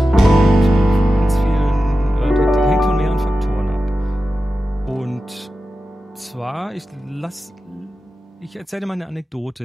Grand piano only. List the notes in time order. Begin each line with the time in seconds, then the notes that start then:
Already playing: C3 E3 F#3 B3 E4 F#4 F#5
0.13 G2 D3
0.19 E3 A3
0.25 B3 B5
2.23 D4
2.30 F#4
2.38 A4
2.47 D5
2.58 F#5
2.68 A5
2.79 D6